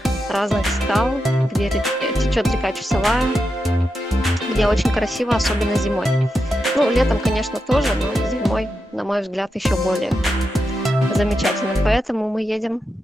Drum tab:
CC |x---------------|----------------|----------------|----------------|
HH |x-x-xxx-x-xxx-x-|x-x-xxx-x-xxx-x-|x-x-xxx-x-xxx-x-|x-x-xxx---------|
CP |----x-------x---|----x-------x---|----x-------x---|----x-----------|
SD |----------------|----------------|----------------|--------o-------|
BD |o--o--o---o-----|o--o--o---------|o--o--o---o-----|o--o--o-o-------|

CC |x---------------|
HH |x-x-xxx-x-xxx-x-|
CP |----x-------x---|
SD |----------------|
BD |o--o--o---o-----|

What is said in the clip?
разных скал, где течет река Чусовая, где очень красиво, особенно зимой. Ну, летом, конечно, тоже, но зимой, на мой взгляд, еще более замечательно. Поэтому мы едем